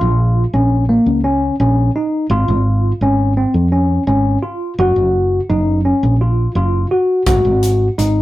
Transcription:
0.00 0.44 A#1 medium
0.00 0.43 F4 medium
0.53 0.97 A#1 medium
0.53 0.84 C#4 medium
0.89 1.19 A#3 medium
1.06 1.50 C#2 medium
1.24 1.55 C#4 medium
1.60 1.89 A#1 medium
1.60 1.90 C#4 medium
1.96 2.26 D#4 medium
2.30 2.44 G#1 medium
2.30 2.91 F4 medium
2.48 2.91 G#1 medium
3.01 3.44 G#1 medium
3.01 3.32 C#4 medium
3.37 3.67 C4 medium
3.54 3.97 F2 medium
3.72 4.02 C#4 medium
4.07 4.36 G#1 medium
4.07 4.38 C#4 medium
4.43 4.73 F4 medium
4.78 4.93 F#1 medium
4.78 5.39 F#4 medium
4.96 5.39 F#1 medium
5.50 5.93 F#1 medium
5.50 5.80 D#4 medium
5.85 6.15 C#4 medium
6.03 6.46 A#1 medium
6.21 6.51 F4 medium
6.55 6.84 F#1 medium
6.55 6.86 F4 medium
6.91 7.21 F#4 medium
7.26 7.41 G#1 medium
7.26 7.87 F#4 medium
7.26 kick loud
7.26 closed hi-hat medium
7.45 7.88 G#1 medium
7.63 closed hi-hat medium
7.98 8.22 G#1 medium
7.98 8.22 D#4 medium
7.98 closed hi-hat medium

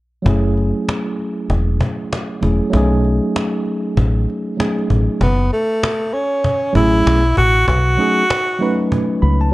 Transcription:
0.22 0.71 F#1 loud
0.22 2.37 F#3 medium
0.22 2.37 A3 medium
0.22 2.38 C#4 medium
0.22 cajon bass loud
0.27 2.39 E4 medium
0.27 2.40 G#4 medium
0.57 cajon slap soft
0.89 cajon slap medium
1.19 cajon slap soft
1.50 1.78 E1 loud
1.50 cajon bass medium
1.81 cajon bass medium
2.13 cajon slap loud
2.41 2.60 E1 medium
2.41 2.69 F#3 soft
2.41 2.70 A3 soft
2.41 2.72 C#4 soft
2.41 2.74 E4 soft
2.41 2.74 G#4 medium
2.41 cajon bass medium
2.70 3.19 B1 loud
2.70 4.53 F#3 medium
2.70 4.54 A3 medium
2.70 4.55 C#4 medium
2.70 cajon bass loud
2.75 4.56 D#4 medium
2.75 4.57 G#4 medium
3.04 cajon slap soft
3.36 cajon slap medium
3.66 cajon slap soft
3.97 4.25 A1 medium
3.97 cajon bass medium
4.30 cajon slap soft
4.57 5.20 F#3 soft
4.57 5.20 A3 soft
4.57 5.21 C#4 soft
4.57 5.21 D#4 soft
4.57 5.21 G#4 medium
4.57 cajon slap loud
4.79 cajon slap soft
4.90 5.07 A1 medium
4.90 cajon bass medium
5.21 5.49 F#1 loud
5.21 5.51 B3 medium
5.21 cajon bass loud
5.52 6.15 A3 medium
5.52 cajon slap soft
5.83 cajon slap loud
6.14 6.76 C#4 medium
6.14 cajon slap soft
6.44 cajon bass medium
6.73 7.04 A1 medium
6.73 7.20 F#3 medium
6.73 7.20 A3 medium
6.73 7.21 C#4 medium
6.73 7.21 E4 medium
6.73 7.34 E4 medium
6.73 7.22 G#4 medium
6.73 cajon bass medium
7.06 7.35 B1 medium
7.06 cajon slap medium
7.37 7.66 A1 medium
7.37 7.66 F#4 loud
7.37 cajon bass medium
7.68 7.96 B1 loud
7.68 8.88 F#4 loud
7.68 cajon bass loud
7.97 8.22 F#3 medium
7.97 8.22 A3 medium
7.97 8.22 C#4 medium
7.97 8.23 D#4 medium
7.97 8.23 G#4 medium
7.97 cajon slap soft
8.30 cajon slap loud
8.59 9.48 F#3 medium
8.59 9.48 A3 medium
8.59 9.49 C#4 medium
8.59 9.49 D#4 medium
8.59 9.49 B4 medium
8.59 cajon slap soft
8.92 cajon bass medium
9.22 9.53 C#2 medium
9.22 9.40 B5 medium
9.22 cajon slap soft
9.41 9.53 A5 medium

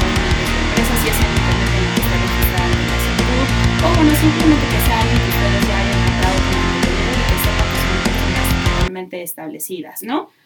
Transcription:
0.00 0.10 D#1 loud
0.00 0.15 D#2 medium
0.00 0.16 A#2 medium
0.00 0.16 D#3 loud
0.00 kick medium
0.16 0.40 D#1 medium
0.16 0.45 D#2 medium
0.16 0.46 A#2 loud
0.16 0.46 D#3 loud
0.16 kick loud
0.16 ride loud
0.31 kick medium
0.46 0.70 D#1 medium
0.46 0.76 D#2 medium
0.46 0.76 A#2 medium
0.46 0.77 D#3 loud
0.46 ride medium
0.77 1.01 D#1 loud
0.77 1.06 D#2 loud
0.77 1.07 A#2 loud
0.77 1.07 D#3 loud
0.77 snare loud
0.77 ride loud
1.07 1.31 D#1 medium
1.07 1.36 D#2 medium
1.07 1.36 A#2 loud
1.07 1.36 D#3 loud
1.07 ride medium
1.22 kick loud
1.36 1.85 A#1 loud
1.36 1.67 A#2 loud
1.36 1.68 F3 loud
1.36 1.68 A#3 loud
1.36 kick loud
1.36 ride loud
1.52 kick loud
1.66 1.98 A#2 loud
1.66 1.99 F3 loud
1.66 1.99 A#3 loud
1.66 ride medium
1.97 2.22 G1 loud
1.97 2.28 A#2 loud
1.97 2.28 F3 loud
1.97 2.29 A#3 loud
1.97 snare loud
1.97 ride loud
2.27 2.52 A#1 loud
2.27 2.58 A#2 medium
2.27 2.59 F3 medium
2.27 2.59 A#3 loud
2.27 ride medium
2.43 kick medium
2.57 2.82 A#1 medium
2.57 2.88 A#2 loud
2.57 2.89 F3 loud
2.57 2.89 A#3 loud
2.57 kick medium
2.57 ride loud
2.73 kick medium
2.88 3.12 A#1 medium
2.88 3.19 A#2 medium
2.88 3.20 F3 medium
2.88 3.19 A#3 loud
2.88 ride medium
3.19 3.43 A#1 loud
3.19 3.49 A#2 loud
3.19 3.50 F3 loud
3.19 3.50 A#3 loud
3.19 snare loud
3.19 ride loud
3.49 3.73 A#1 loud
3.49 3.80 A#2 loud
3.49 3.81 F3 loud
3.49 3.81 A#3 loud
3.49 ride medium
3.64 kick loud
3.79 4.27 A#1 loud
3.79 4.10 A#2 loud
3.79 4.11 F3 loud
3.79 4.11 A#3 loud
3.79 kick loud
3.79 ride loud
3.94 kick loud
4.09 4.40 A#2 loud
4.09 4.42 F3 medium
4.09 4.41 A#3 loud
4.09 ride medium
4.40 4.64 G1 medium
4.40 4.71 A#2 loud
4.40 4.72 F3 loud
4.40 4.71 A#3 medium
4.40 snare loud
4.40 ride loud
4.71 4.95 A#1 loud
4.71 5.01 A#2 loud
4.71 5.02 F3 loud
4.71 5.02 A#3 loud
4.71 ride medium
4.86 kick medium
5.01 5.25 A#1 loud
5.01 5.31 A#2 loud
5.01 5.32 F3 medium
5.01 5.32 A#3 loud
5.01 kick loud
5.01 ride loud
5.16 kick medium
5.31 5.56 A#1 loud
5.31 5.61 A#2 medium
5.31 5.62 F3 medium
5.31 5.61 A#3 medium
5.31 ride medium
5.62 5.86 A#1 loud
5.62 5.90 A#2 loud
5.62 5.91 F3 loud
5.62 5.91 A#3 loud
5.62 snare loud
5.62 ride loud
5.91 6.24 A#1 medium
5.91 6.20 A#2 medium
5.91 6.22 F3 medium
5.91 6.21 A#3 loud
5.91 ride medium
6.07 kick medium
6.22 6.70 F1 loud
6.22 6.51 F2 loud
6.22 6.52 C3 loud
6.22 6.53 F3 loud
6.22 kick loud
6.22 crash loud
6.38 kick loud
6.52 6.83 F2 medium
6.52 6.82 C3 loud
6.52 6.83 F3 loud
6.52 ride medium
6.82 7.07 D#1 loud
6.82 7.13 F2 medium
6.82 7.13 C3 loud
6.82 7.14 F3 loud
6.82 snare loud
6.82 ride loud
7.13 7.37 F1 loud
7.13 7.42 F2 medium
7.13 7.43 C3 medium
7.13 7.44 F3 medium
7.13 ride medium
7.29 kick medium
7.43 7.68 F1 medium
7.43 7.73 F2 medium
7.43 7.74 C3 loud
7.43 7.74 F3 loud
7.43 kick loud
7.43 ride loud
7.59 kick medium
7.74 7.98 F1 medium
7.74 8.03 F2 medium
7.74 8.03 C3 medium
7.74 8.04 F3 loud
7.74 ride medium
8.04 8.29 F1 loud
8.04 8.33 F2 medium
8.04 8.34 C3 loud
8.04 8.34 F3 loud
8.04 snare loud
8.04 ride loud
8.34 8.59 F1 medium
8.34 8.63 F2 medium
8.34 8.64 C3 loud
8.34 8.65 F3 loud
8.34 ride medium
8.51 kick loud
8.65 8.88 F1 loud
8.65 8.88 F2 loud
8.65 8.88 C3 loud
8.65 8.88 F3 loud
8.65 kick loud
8.65 ride loud
8.81 kick loud

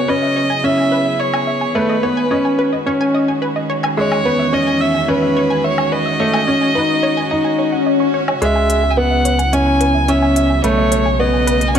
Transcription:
0.00 1.75 C#3 medium
0.00 0.42 C#4 medium
0.00 0.42 F#4 medium
0.00 0.42 B4 medium
0.00 0.11 C#5 medium
0.08 1.75 F#3 medium
0.08 0.47 C#4 medium
0.08 0.18 B4 medium
0.08 0.66 D#5 medium
0.22 0.35 E5 medium
0.36 0.46 C#5 medium
0.50 2.64 B3 medium
0.50 1.75 E4 medium
0.50 2.64 G#4 medium
0.50 0.63 G#5 medium
0.64 1.02 C#4 medium
0.64 0.74 E5 medium
0.64 1.22 E5 medium
0.78 0.87 G#5 medium
0.92 1.01 B4 medium
1.06 1.19 E5 medium
1.20 1.29 C#5 medium
1.20 1.77 C#5 medium
1.34 1.47 G#5 medium
1.34 low woodblock medium
1.47 1.57 E5 medium
1.61 1.71 G#5 medium
1.75 8.42 D#3 medium
1.75 1.94 A3 medium
1.75 1.85 B4 medium
1.75 2.87 B4 medium
1.89 8.42 G#3 medium
1.89 2.02 D#5 medium
2.03 2.22 B3 medium
2.03 2.13 C#5 medium
2.17 2.30 G#5 medium
2.31 2.69 C#4 medium
2.31 2.41 D#5 medium
2.45 9.31 F#4 medium
2.45 2.54 G#5 medium
2.59 2.68 B4 medium
2.73 9.31 C#4 medium
2.73 2.86 D#5 medium
2.86 3.25 C#4 medium
2.86 2.96 C#5 medium
3.01 3.14 G#5 medium
3.14 3.24 D#5 medium
3.28 3.38 G#5 medium
3.42 3.51 B4 medium
3.56 3.69 D#5 medium
3.70 3.79 C#5 medium
3.83 3.97 G#5 medium
3.83 low woodblock medium
3.97 6.20 E2 medium
3.97 4.16 G#3 medium
3.97 4.56 C#5 medium
3.97 4.07 E5 medium
4.11 4.21 G#5 medium
4.11 low woodblock soft
4.25 4.44 B3 medium
4.25 4.35 B4 medium
4.39 4.52 E5 medium
4.53 4.91 C#4 medium
4.53 4.63 C#5 medium
4.53 4.83 D#5 medium
4.67 4.80 G#5 medium
4.80 4.90 E5 medium
4.80 5.11 E5 medium
4.94 5.04 G#5 medium
5.08 5.47 C#4 medium
5.08 5.18 B4 medium
5.08 5.66 B4 medium
5.22 5.36 E5 medium
5.37 5.46 C#5 medium
5.50 5.63 G#5 medium
5.64 5.94 C#5 medium
5.64 5.74 E5 medium
5.78 5.88 G#5 medium
5.78 low woodblock medium
5.92 6.02 B4 medium
5.92 7.87 D#5 medium
6.06 6.19 E5 medium
6.20 6.39 A3 medium
6.20 6.29 C#5 medium
6.33 6.47 G#5 loud
6.33 low woodblock soft
6.47 6.67 C#4 medium
6.47 6.57 D#5 medium
6.61 6.71 G#5 medium
6.75 7.13 D#4 medium
6.75 6.85 B4 loud
6.89 7.02 D#5 medium
7.03 7.13 C#5 medium
7.17 7.30 G#5 medium
7.31 7.69 D#4 medium
7.31 7.41 D#5 medium
7.31 swell medium
7.45 7.54 G#5 medium
7.59 7.68 C#5 medium
7.73 7.86 F#5 medium
7.87 7.96 D#5 medium
8.00 8.10 C#6 medium
8.14 8.27 C#5 medium
8.28 8.38 C#5 medium
8.28 low woodblock medium
8.42 10.61 C#2 medium
8.42 11.78 C#3 medium
8.42 8.80 G#3 medium
8.42 8.51 C#5 medium
8.42 8.92 E5 medium
8.42 closed hi-hat soft
8.42 riser medium
8.56 8.69 G#5 loud
8.70 8.79 E5 medium
8.70 closed hi-hat medium
8.77 11.78 B3 medium
8.84 8.93 G#5 medium
8.91 9.00 G#5 medium
8.97 9.35 B3 medium
8.97 9.07 B4 medium
8.97 9.55 F#5 medium
9.05 11.78 F#3 medium
9.11 9.24 E5 medium
9.25 9.35 C#5 medium
9.25 closed hi-hat medium
9.39 10.64 E4 medium
9.39 9.52 G#5 medium
9.39 closed hi-hat soft
9.53 9.91 C#4 medium
9.53 9.62 E5 medium
9.53 10.10 G#5 medium
9.53 closed hi-hat soft
9.67 9.76 G#5 medium
9.81 9.90 B4 medium
9.81 closed hi-hat medium
9.94 10.08 E5 medium
10.08 10.47 C#4 medium
10.08 10.18 C#5 medium
10.08 10.64 E5 medium
10.08 closed hi-hat soft
10.22 10.36 G#5 loud
10.36 10.46 E5 medium
10.36 closed hi-hat medium
10.50 10.60 G#5 medium
10.64 11.78 B1 medium
10.64 11.02 A3 medium
10.64 10.74 B4 medium
10.64 11.22 C#5 medium
10.64 closed hi-hat soft
10.78 10.91 D#5 medium
10.92 11.01 C#5 medium
10.92 closed hi-hat medium
11.06 11.19 G#5 medium
11.19 11.58 B3 medium
11.19 11.29 D#5 medium
11.19 11.70 D#5 medium
11.33 11.43 G#5 medium
11.47 11.57 B4 loud
11.47 closed hi-hat medium
11.61 11.78 C#4 medium
11.61 11.75 D#5 medium
11.61 closed hi-hat soft
11.68 11.77 G#5 medium
11.75 11.78 C#4 medium
11.75 closed hi-hat soft

